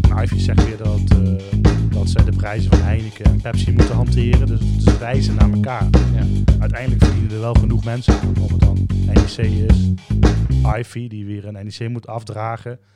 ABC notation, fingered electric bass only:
X:1
M:4/4
L:1/16
Q:1/4=112
K:F#dor
V:1 name="Fingered electric bass" clef=bass
F,,,2 F,,,3 z F,,,2 F,,2 z G,,, A,,,2 ^E,,,2 | F,,,2 z F,,, E,,,2 z2 G,,, z F,,, F,,, z A,,, B,,, =G,,, | G,,,2 G,,,3 z G,,,2 G,,2 z G,,, B,,,2 =G,,,2 | G,,,2 z G,,, F,,,2 z2 G,,,2 z3 F,,, F,,, ^E,,, |
F,,,2 F,,,3 z F,,,2 F,,2 z G,,, A,,,2 ^B,,,2 |]